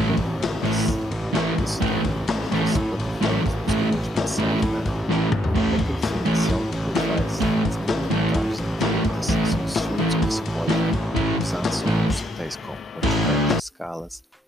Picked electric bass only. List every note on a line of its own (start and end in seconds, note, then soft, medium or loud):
0.18 0.33 A1 medium
0.40 0.55 A1 medium
0.64 0.79 A1 medium
0.89 1.03 A2 loud
1.11 1.26 A1 medium
1.34 1.49 A1 medium
1.59 1.73 A1 medium
1.82 1.97 A1 loud
2.06 2.20 A1 medium
2.28 2.43 A1 loud
2.52 2.67 A1 medium
2.75 2.90 A2 medium
2.99 3.14 A1 medium
3.23 3.37 A1 medium
3.47 3.61 A1 loud
3.69 3.84 A1 loud
3.92 4.07 A1 medium
4.15 4.30 A1 loud
4.38 4.53 A1 medium
4.63 4.78 A2 loud
4.86 5.01 A1 medium
5.09 5.24 A1 medium
5.33 5.48 A1 medium
5.56 5.71 A1 medium
5.79 5.94 A1 medium
6.03 6.18 A1 medium
6.27 6.41 A1 medium
6.49 6.64 A2 medium
6.73 6.88 A1 medium
6.96 7.11 A1 medium
7.18 7.34 A1 medium
7.41 7.57 A1 loud
7.65 7.80 A1 medium
7.89 8.04 A1 loud
8.10 8.26 A1 medium
8.36 8.51 A2 loud
8.58 8.73 A1 medium
8.82 8.97 A1 medium
9.05 9.20 A1 medium
9.29 9.44 A1 medium
9.52 9.67 A1 loud
9.76 9.91 A1 loud
10.00 10.14 A1 medium
10.23 10.37 A2 loud
10.47 10.61 A1 medium
10.69 10.84 A1 medium
10.93 11.08 A1 loud
11.16 11.31 A1 medium
11.39 11.54 A1 medium
11.62 11.77 A1 medium
11.88 12.02 A1 medium
13.04 13.25 A1 loud
13.27 13.48 D2 loud
13.51 13.60 A1 medium